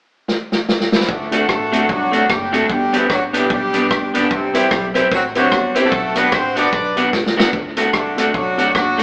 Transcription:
0.28 snare
0.52 snare
0.69 snare
0.80 snare
0.92 E3 C4 E4, snare
1.00 snare
1.09 D2 D3 A3 D4, kick
1.31 A3 D4 F#4 A4, closed hi-hat
1.49 A1, kick, cross-stick
1.71 A3 D4 F#4 A4, closed hi-hat
1.89 C2 F#3 D4 F#4 A4, kick
2.12 F#3 A3 D4 F#4 A4, closed hi-hat
2.29 F#1 G3 D4 G4, kick, cross-stick
2.52 A3 D4 F#4 A4, closed hi-hat
2.69 G1 G3 D4 G4, kick
2.92 E3 B3 C4 D4 E4 G4 B4, closed hi-hat
3.10 A1 F#3 D4 F#4 G4 B4, kick, cross-stick
3.33 G3 B3 D4 E4 G4 B4, closed hi-hat
3.50 B1 G3 D4 G4, kick
3.73 B3 D4 G4 B4, closed hi-hat
3.90 G1 G4 B4, kick, cross-stick
4.14 A1 D3 B3 D4 G4 B4, closed hi-hat
4.31 C2 C3 G3 C4, kick
4.53 G3 C4 E4 G4 C5, closed hi-hat
4.71 B1 G4 C5, kick, cross-stick
4.94 C4 E4 G4 C5, closed hi-hat
5.11 A1 F#3 C4 F#4 G4 C5, kick
5.34 F#3 C4 D4 E4 F#4 G4 C5, closed hi-hat
5.51 G1 G4 C5, kick, cross-stick
5.74 G3 C4 E4 G4 C5, closed hi-hat
5.85 A3 F#4 A4
5.92 B1, kick
6.15 B3 D4 F#4 G4 B4, closed hi-hat
6.32 A1 C4 F#4 B4 C5, kick, cross-stick
6.55 B3 D4 F#4 B4 D5, closed hi-hat
6.72 B1 F#4 B4, kick
6.95 B3 D4 F#4 B4, closed hi-hat
7.12 C#2 F#4 B4, kick, snare
7.26 snare
7.36 B3 D4 F#4 B4, snare
7.53 D2, kick
7.76 A3 D4 F#4 A4, closed hi-hat
7.93 C2 D3 A3 D4, kick, cross-stick
8.16 A3 D4 F#4 A4, closed hi-hat
8.34 B1 F#3 D4 F#4 A4, kick
8.57 A3 D4 F#4 A4, closed hi-hat
8.75 F#1 F#3 D4 F#4, kick, cross-stick
8.97 A3 D4 F#4 A4, closed hi-hat

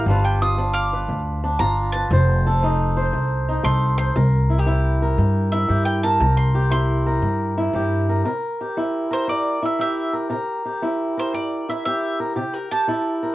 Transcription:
Already playing: F5
0.06 G1 G2 G3 D4 F4
0.10 B4
0.25 G5
0.42 F4 D#6
0.58 G3 D4
0.73 F5 D6
0.93 B4
1.08 D2 D3
1.44 D4
1.59 G1 G3 F4 A#5
1.92 B4 A5
2.11 F1 F3 C5
2.47 A4
2.63 A3 D#4
2.97 C5
3.13 C2 C3
3.49 D#4
3.63 C2 A3 A4 C6
3.98 C5 C6
4.16 C2 C3 A#4
4.50 E4
4.58 G4
4.66 G3 E4
5.02 A#4
5.18 G2
5.52 E4 E5
5.69 G2 G3 G4
5.85 G5
6.03 A#4 A5
6.20 C2 C3 A#4
6.37 C6
6.55 G4
6.71 G3 E4 C6
7.07 A#4
7.22 G2
7.58 E4
7.73 G2 G3 G4
8.09 A#4
8.25 C3 A#4
8.61 G4
8.77 G3 E4
9.11 A#4 C5
9.28 G2 D5
9.62 E4 E5
9.79 G3 G4 E5
10.13 A#4
10.30 C3 A#4
10.65 G4
10.82 G3 E4
11.17 A#4 C5
11.34 G2 D5
11.69 E4 E5
11.85 G3 G4 E5
12.20 A#4
12.36 C3 G4
12.54 A#4
12.72 G4 A5
12.88 G3 E4
13.23 A#4

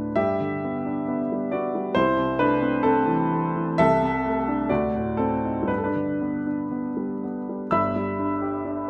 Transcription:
Already playing: D2 A2 A3 D4 B4
0.16 G2 G4 E5
0.40 D3
0.65 B3
0.85 D4
1.08 B3
1.32 G3
1.52 B3 F#4 D5
1.75 G3
1.95 C2 E4 C5
2.18 C3
2.39 A3 D4 B4
2.61 C4
2.83 A3 C4 A4
3.06 E3
3.32 A3
3.56 E3
3.78 C2 A4 E5
4.02 C3
4.26 A3
4.48 D4
4.70 D2 F#4 D5
4.96 A2
5.17 C4 A4
5.44 D#4
5.63 G2
5.68 B4
5.78 A4
5.84 D4 B4
5.95 D3
6.21 B3
6.47 D4
6.71 B3
6.97 G3
7.24 B3
7.49 G3
7.71 G1 G2 E5 B5 E6
7.96 G3
8.19 D4
8.42 G4
8.65 D4

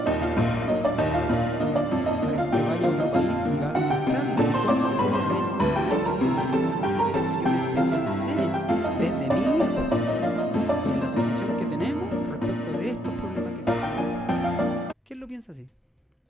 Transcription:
0.06 D#2 D#3 D#4 D#5
0.22 F4 F5
0.37 A#1 A#2
0.68 F#3 A#3 D#4 D#5
0.85 D4 D5
0.98 D#2 D#3 D#4 D#5
1.14 F4 F5
1.29 A#2 D4
1.60 D3 A#3 D#4 D#5
1.76 D4 D5
1.91 F2
2.06 D#4 D#5
2.22 D3 A#3
2.38 F4 F5
2.52 A#2 D4 G4 G5
2.83 D3 A#3 F4 F5
3.00 D#4 D#5
3.14 F2 F4 F5
3.45 D3 A#3
3.75 D3 F#4 F#5
3.90 G4 G5
4.07 C3 D#4
4.37 A#2 D4 A4 A5
4.54 C5 C6
4.68 A2 C4 D5 D6
4.84 C5 C6
4.99 G2 B3 B4 B5
5.14 C5 C6
5.29 F3 G3 D4
5.60 D2 B4 B5
5.76 G4 G5
5.91 F3 G3 D4 A4 A5
6.06 A#4 A#5
6.21 C3 E4
6.38 G4 G5
6.52 E3 G3 C4 A4 A5
6.83 G2 G4 G5
6.99 A#4 A#5
7.14 E3 G3 C4 A4 A5
7.45 C3 E4 G4 G5
7.76 E3 G3 C4 F4 F5
7.92 E4 E5
8.07 G2
8.37 E3 G3 C4 E4 E5
8.54 G4 G5
8.68 F2 A3 F4 F5
8.84 D#4 D#5
8.99 F3 A3 C4
9.30 C2 D4 D5
9.46 D#4 D#5
9.60 F3 A3 C4 D4 D5
9.76 C4 C5
9.92 A#2 D4 D5
10.07 D#4 D#5
10.22 F3 A#3 D4 F4 F5
10.38 D#4 D#5
10.54 F2 A3
10.69 D4 D5
10.85 F3 A3 C4
11.01 C4 C5
11.16 A#2 A#3 D4 A#4
11.48 F3 A#3 D4
11.80 F2
12.11 F3 A#3 D4
12.42 A#2 D4
12.73 F3 A#3 D4
13.04 F2
13.36 F3 A#3 D4
13.67 A#1 A#2 A#4 D5 F5
13.83 G5
13.98 F3 A#3 D4 G#5
14.29 F2 F3 G5
14.44 F5
14.59 F3 A#3 D4 D5
14.90 D#2 D#3 D#5

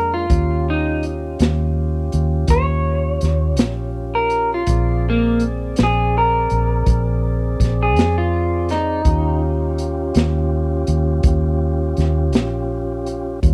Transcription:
Already playing: F2 G#3 A#3 D4 A#4
0.14 F4
0.29 D#2 C#4 F4 G4, kick, closed hi-hat
0.70 D#4
1.03 closed hi-hat
1.39 D#2, snare, closed hi-hat
2.12 D#2, closed hi-hat
2.48 D#2 C#5, kick, closed hi-hat
3.21 D#2, snare, closed hi-hat
3.57 A#1, snare, closed hi-hat
4.15 A#4
4.30 closed hi-hat
4.54 F4
4.66 A#1 C4 G#4 D5, kick, closed hi-hat
5.10 A#3
5.40 closed hi-hat
5.76 A#1, snare, closed hi-hat
5.83 G#4
6.18 A#4
6.50 A#1, closed hi-hat
6.86 A#1, kick, closed hi-hat
7.60 A#1, kick, snare, closed hi-hat
7.83 G#4
7.96 F2, snare, closed hi-hat
8.18 F4
8.69 D#4, snare, closed hi-hat
9.05 D#2 C#4 F4 G4, kick, closed hi-hat
9.78 closed hi-hat
10.14 D#2, snare, closed hi-hat
10.87 D#2, closed hi-hat
11.23 D#2, kick, closed hi-hat
11.97 D#2, snare, closed hi-hat
12.33 A#1, snare, closed hi-hat
13.06 closed hi-hat
13.42 D#2 G3 C#4 F4, kick, closed hi-hat

